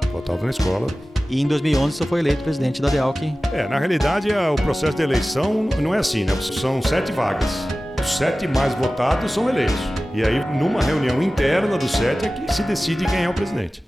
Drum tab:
SD |--o---o-|--o---o-|--o---o-|--o---o-|
FT |o--oo--o|o--oo--o|oo-oo--o|o--oo--o|
BD |o-o-o-o-|o-o-o-o-|o-o-o-o-|o-o-o-o-|

SD |--o---o-|--o---o-|
FT |o--oo--o|o--oo--o|
BD |o-o-o-o-|o-o-o-o-|